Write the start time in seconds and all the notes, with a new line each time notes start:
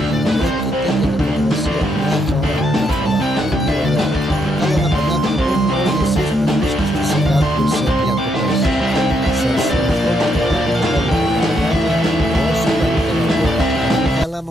Already playing: D4
0.00 E5
0.10 D2 D3 A3 D5
0.25 D2 D3 A3 B4, snare, open hi-hat
0.40 C2 C3 G3 C4, kick
0.44 C5
0.57 C2 C3 G3, open hi-hat
0.72 C2 C3 G3 C4
0.87 C2 C3 G3, snare, open hi-hat
1.03 G2 C3 G3, kick
1.19 D2 D3 A3 D4, kick, open hi-hat
1.33 D2 D3 A3
1.50 D2 D3 A3, snare, open hi-hat
1.65 A1 D3 A3 D4, kick
1.81 G1 G2 D3 G3, kick, open hi-hat
1.96 D2 G2 D3 G3
2.11 G1 G2 D3, snare, open hi-hat
2.27 G1 G2 D3, kick
2.42 D2 D3 A3 D4, kick, open hi-hat
2.57 D2 D3 A3 A5
2.74 D2 D3 A3, snare, open hi-hat
2.88 C2 C3 G3 C4 B5, kick
3.04 C2 C3 G3 A5, open hi-hat
3.19 C2 C3 G3 C4 G5
3.35 C2 C3 G3 F#5, snare, open hi-hat
3.52 G2 C3 G3 G5, kick
3.67 D2 D3 A3 D4 E5, kick, open hi-hat
3.82 D2 D3 A3 D5
3.96 D2 D3 A3 B4, snare, open hi-hat
4.11 D2 D3 A3 D4 D5, kick
4.29 G1 G2 D3 G3, kick, open hi-hat
4.45 D2 G2 D3 G3
4.59 G1 G2 D3, snare, open hi-hat
4.64 D5
4.76 G1 G2 D3 F5, kick
4.91 D2 D3 A3 D4, kick, open hi-hat
4.95 C6
5.08 D2 D3 A3
5.23 D2 D3 A3, snare, open hi-hat
5.27 D6
5.38 C2 C3 G3 C4 C6, kick
5.54 C2 C3 G3, open hi-hat
5.68 C2 C3 G3 C4
5.74 D6
5.85 C2 C3 G3 C6, snare, open hi-hat
6.00 G2 C3 G3, kick
6.16 D2 D3 A3 D4, kick, open hi-hat
6.30 D2 D3 A3
6.47 D2 D3 A3, snare, open hi-hat
6.62 D2 D3 A3 D4, kick
6.78 G1 G2 D3 G3, kick, open hi-hat
6.94 D2 G2 D3 G3
7.08 G1 G2 D3, snare, open hi-hat
7.12 D5
7.25 E2 G2 D3 F5, kick
7.40 D2 D3 A3 D4 C6, kick, open hi-hat
7.56 D2 D3 A3
7.71 D2 D3 A3, snare, open hi-hat
7.76 D6
7.86 C2 C3 G3 C4 C6, kick
8.01 C3 G3
8.18 C3 G3 C4 D6
8.34 C3 G3 E5 C6, snare
8.48 C3 G3 D5, snare
8.63 C2 C3 G3 C4 E5, kick, crash
8.80 C2 C3 G3 C4 E5
8.92 C3 G3 G5, snare, open hi-hat
8.96 C2 C4
9.10 C2 C3 G3 C4 E5, kick
9.23 C2 C3 G3 C4 E5, kick, open hi-hat
9.39 C3 G3 C4 F#5
9.44 C2
9.54 C3 G3 E5, snare, open hi-hat
9.58 G2 C4
9.70 A1 C3 G3 C4 D5, kick
9.88 A#1 A#2 F3 A#3, kick, open hi-hat
10.04 A#1 A#2 F3 A#3
10.20 A#1 A#2 F3 A#3, snare, open hi-hat
10.35 A#1 A#2 F3 A#3, kick
10.50 A#1 A#2 F3 A#3, kick, open hi-hat
10.61 D5
10.67 A#1 A#2 F3 A#3
10.75 F5
10.82 F1 A#2 F3 A#3, snare, open hi-hat
10.96 G1 A#2 F3 A#3, kick
11.08 A1 A2 E3 A3 G5, kick, open hi-hat
11.27 A1 A2 E3 A3
11.40 A1 A2 E3 A3 F#5, snare, open hi-hat
11.56 A1 A2 E3 A3, kick
11.71 A1 A2 E3 A3 E5, kick, open hi-hat
11.87 A1 A2 E3 A3
12.02 E2 A2 E3 A3 E5, snare, open hi-hat
12.20 E1 A2 E3 A3, kick
12.33 A1 A2 E3 A3 E5, kick, open hi-hat
12.48 A1 A2 E3 A3
12.64 A1 A2 E3 A3, snare, open hi-hat
12.80 A1 A2 E3 A3, kick
12.95 A1 A2 E3 A3, kick, open hi-hat
13.11 A1 A2 E3 A3
13.27 E1 A2 E3 A3 E5, snare, open hi-hat
13.43 A1 A2 E3 A3 D5, kick
13.58 C2 C3 G3 C4 E5, kick, crash
13.75 C2 C3 G3 C4
13.82 E5
13.89 C2 C3 G3 C4 G5, snare, open hi-hat
14.06 C2 C3 G3 C4 E5, kick